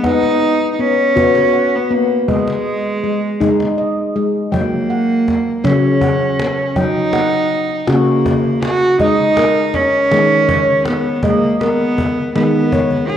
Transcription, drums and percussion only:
0, 0, Header, 1, 2, 480
1, 0, Start_track
1, 0, Tempo, 745342
1, 26, Time_signature, 6, 3, 24, 8
1, 8480, End_track
2, 0, Start_track
2, 0, Title_t, "Cajon"
2, 25, Note_on_c, 9, 36, 58
2, 25, Note_on_c, 9, 38, 17
2, 90, Note_off_c, 9, 36, 0
2, 90, Note_off_c, 9, 38, 0
2, 148, Note_on_c, 9, 38, 42
2, 212, Note_off_c, 9, 38, 0
2, 269, Note_on_c, 9, 38, 18
2, 333, Note_off_c, 9, 38, 0
2, 631, Note_on_c, 9, 38, 19
2, 696, Note_off_c, 9, 38, 0
2, 752, Note_on_c, 9, 36, 56
2, 817, Note_off_c, 9, 36, 0
2, 870, Note_on_c, 9, 38, 45
2, 935, Note_off_c, 9, 38, 0
2, 1470, Note_on_c, 9, 36, 56
2, 1534, Note_off_c, 9, 36, 0
2, 1594, Note_on_c, 9, 38, 46
2, 1658, Note_off_c, 9, 38, 0
2, 2076, Note_on_c, 9, 38, 18
2, 2140, Note_off_c, 9, 38, 0
2, 2198, Note_on_c, 9, 36, 54
2, 2262, Note_off_c, 9, 36, 0
2, 2319, Note_on_c, 9, 38, 46
2, 2384, Note_off_c, 9, 38, 0
2, 2557, Note_on_c, 9, 38, 18
2, 2621, Note_off_c, 9, 38, 0
2, 2800, Note_on_c, 9, 38, 15
2, 2864, Note_off_c, 9, 38, 0
2, 2922, Note_on_c, 9, 36, 53
2, 2986, Note_off_c, 9, 36, 0
2, 3044, Note_on_c, 9, 38, 17
2, 3108, Note_off_c, 9, 38, 0
2, 3399, Note_on_c, 9, 36, 53
2, 3399, Note_on_c, 9, 38, 19
2, 3463, Note_off_c, 9, 36, 0
2, 3463, Note_off_c, 9, 38, 0
2, 3519, Note_on_c, 9, 38, 19
2, 3584, Note_off_c, 9, 38, 0
2, 3635, Note_on_c, 9, 38, 60
2, 3700, Note_off_c, 9, 38, 0
2, 3755, Note_on_c, 9, 38, 18
2, 3819, Note_off_c, 9, 38, 0
2, 3873, Note_on_c, 9, 36, 61
2, 3938, Note_off_c, 9, 36, 0
2, 4119, Note_on_c, 9, 38, 65
2, 4183, Note_off_c, 9, 38, 0
2, 4353, Note_on_c, 9, 36, 52
2, 4417, Note_off_c, 9, 36, 0
2, 4592, Note_on_c, 9, 38, 59
2, 4656, Note_off_c, 9, 38, 0
2, 4832, Note_on_c, 9, 38, 20
2, 4896, Note_off_c, 9, 38, 0
2, 4953, Note_on_c, 9, 38, 17
2, 5017, Note_off_c, 9, 38, 0
2, 5072, Note_on_c, 9, 38, 57
2, 5136, Note_off_c, 9, 38, 0
2, 5196, Note_on_c, 9, 38, 20
2, 5260, Note_off_c, 9, 38, 0
2, 5318, Note_on_c, 9, 36, 64
2, 5382, Note_off_c, 9, 36, 0
2, 5554, Note_on_c, 9, 38, 64
2, 5618, Note_off_c, 9, 38, 0
2, 5792, Note_on_c, 9, 36, 51
2, 5857, Note_off_c, 9, 36, 0
2, 5913, Note_on_c, 9, 38, 19
2, 5977, Note_off_c, 9, 38, 0
2, 6033, Note_on_c, 9, 38, 62
2, 6097, Note_off_c, 9, 38, 0
2, 6271, Note_on_c, 9, 36, 55
2, 6271, Note_on_c, 9, 38, 19
2, 6336, Note_off_c, 9, 36, 0
2, 6336, Note_off_c, 9, 38, 0
2, 6392, Note_on_c, 9, 38, 21
2, 6457, Note_off_c, 9, 38, 0
2, 6513, Note_on_c, 9, 38, 55
2, 6578, Note_off_c, 9, 38, 0
2, 6632, Note_on_c, 9, 38, 20
2, 6697, Note_off_c, 9, 38, 0
2, 6754, Note_on_c, 9, 36, 66
2, 6819, Note_off_c, 9, 36, 0
2, 6992, Note_on_c, 9, 38, 61
2, 7056, Note_off_c, 9, 38, 0
2, 7230, Note_on_c, 9, 36, 59
2, 7295, Note_off_c, 9, 36, 0
2, 7476, Note_on_c, 9, 38, 53
2, 7540, Note_off_c, 9, 38, 0
2, 7715, Note_on_c, 9, 36, 55
2, 7780, Note_off_c, 9, 36, 0
2, 7957, Note_on_c, 9, 38, 53
2, 8021, Note_off_c, 9, 38, 0
2, 8194, Note_on_c, 9, 36, 58
2, 8259, Note_off_c, 9, 36, 0
2, 8312, Note_on_c, 9, 36, 32
2, 8376, Note_off_c, 9, 36, 0
2, 8434, Note_on_c, 9, 38, 38
2, 8480, Note_off_c, 9, 38, 0
2, 8480, End_track
0, 0, End_of_file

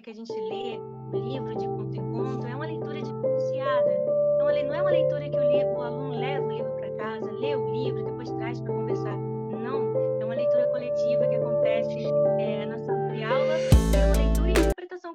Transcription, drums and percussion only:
0, 0, Header, 1, 2, 480
1, 0, Start_track
1, 0, Key_signature, 0, "minor"
1, 0, Tempo, 419580
1, 337, Time_signature, 4, 2, 24, 8
1, 16844, End_track
2, 0, Start_track
2, 0, Title_t, "Drums"
2, 15697, Note_on_c, 9, 36, 109
2, 15697, Note_on_c, 9, 42, 76
2, 15697, Note_on_c, 9, 49, 100
2, 15812, Note_off_c, 9, 36, 0
2, 15812, Note_off_c, 9, 42, 0
2, 15812, Note_off_c, 9, 49, 0
2, 15936, Note_on_c, 9, 42, 80
2, 16050, Note_off_c, 9, 42, 0
2, 16180, Note_on_c, 9, 42, 89
2, 16294, Note_off_c, 9, 42, 0
2, 16416, Note_on_c, 9, 42, 74
2, 16530, Note_off_c, 9, 42, 0
2, 16657, Note_on_c, 9, 26, 89
2, 16657, Note_on_c, 9, 38, 116
2, 16657, Note_on_c, 9, 42, 44
2, 16738, Note_off_c, 9, 42, 0
2, 16738, Note_on_c, 9, 42, 49
2, 16771, Note_off_c, 9, 38, 0
2, 16772, Note_off_c, 9, 26, 0
2, 16844, Note_off_c, 9, 42, 0
2, 16844, End_track
0, 0, End_of_file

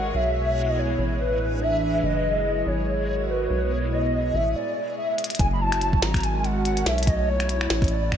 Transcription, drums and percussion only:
0, 0, Header, 1, 2, 480
1, 0, Start_track
1, 0, Tempo, 419580
1, 411, Time_signature, 4, 2, 24, 8
1, 9346, End_track
2, 0, Start_track
2, 0, Title_t, "Drums"
2, 5930, Note_on_c, 9, 42, 54
2, 5997, Note_off_c, 9, 42, 0
2, 5997, Note_on_c, 9, 42, 63
2, 6065, Note_off_c, 9, 42, 0
2, 6065, Note_on_c, 9, 42, 72
2, 6118, Note_off_c, 9, 42, 0
2, 6118, Note_on_c, 9, 42, 82
2, 6170, Note_on_c, 9, 36, 106
2, 6172, Note_off_c, 9, 42, 0
2, 6172, Note_on_c, 9, 42, 66
2, 6285, Note_off_c, 9, 36, 0
2, 6286, Note_off_c, 9, 42, 0
2, 6547, Note_on_c, 9, 26, 55
2, 6547, Note_on_c, 9, 42, 53
2, 6652, Note_off_c, 9, 42, 0
2, 6652, Note_on_c, 9, 42, 69
2, 6661, Note_off_c, 9, 26, 0
2, 6766, Note_off_c, 9, 42, 0
2, 6785, Note_on_c, 9, 36, 78
2, 6891, Note_on_c, 9, 38, 117
2, 6899, Note_off_c, 9, 36, 0
2, 7006, Note_off_c, 9, 38, 0
2, 7025, Note_on_c, 9, 36, 119
2, 7028, Note_on_c, 9, 26, 63
2, 7028, Note_on_c, 9, 42, 53
2, 7053, Note_off_c, 9, 42, 0
2, 7053, Note_on_c, 9, 42, 43
2, 7099, Note_off_c, 9, 42, 0
2, 7099, Note_on_c, 9, 42, 36
2, 7133, Note_off_c, 9, 42, 0
2, 7133, Note_on_c, 9, 42, 69
2, 7139, Note_off_c, 9, 36, 0
2, 7142, Note_off_c, 9, 26, 0
2, 7247, Note_off_c, 9, 42, 0
2, 7372, Note_on_c, 9, 42, 38
2, 7487, Note_off_c, 9, 42, 0
2, 7611, Note_on_c, 9, 42, 70
2, 7726, Note_off_c, 9, 42, 0
2, 7745, Note_on_c, 9, 42, 51
2, 7851, Note_on_c, 9, 38, 118
2, 7859, Note_off_c, 9, 42, 0
2, 7966, Note_off_c, 9, 38, 0
2, 7987, Note_on_c, 9, 42, 54
2, 8039, Note_off_c, 9, 42, 0
2, 8039, Note_on_c, 9, 42, 67
2, 8091, Note_on_c, 9, 36, 109
2, 8092, Note_off_c, 9, 42, 0
2, 8092, Note_on_c, 9, 42, 66
2, 8205, Note_off_c, 9, 36, 0
2, 8206, Note_off_c, 9, 42, 0
2, 8466, Note_on_c, 9, 26, 54
2, 8466, Note_on_c, 9, 42, 55
2, 8572, Note_off_c, 9, 42, 0
2, 8572, Note_on_c, 9, 42, 72
2, 8581, Note_off_c, 9, 26, 0
2, 8686, Note_off_c, 9, 42, 0
2, 8706, Note_on_c, 9, 26, 61
2, 8811, Note_on_c, 9, 38, 121
2, 8821, Note_off_c, 9, 26, 0
2, 8925, Note_off_c, 9, 38, 0
2, 8945, Note_on_c, 9, 36, 126
2, 8946, Note_on_c, 9, 42, 26
2, 8971, Note_off_c, 9, 42, 0
2, 8971, Note_on_c, 9, 42, 34
2, 9015, Note_off_c, 9, 42, 0
2, 9015, Note_on_c, 9, 42, 45
2, 9059, Note_off_c, 9, 36, 0
2, 9130, Note_off_c, 9, 42, 0
2, 9289, Note_on_c, 9, 26, 82
2, 9290, Note_on_c, 9, 36, 82
2, 9346, Note_off_c, 9, 26, 0
2, 9346, Note_off_c, 9, 36, 0
2, 9346, End_track
0, 0, End_of_file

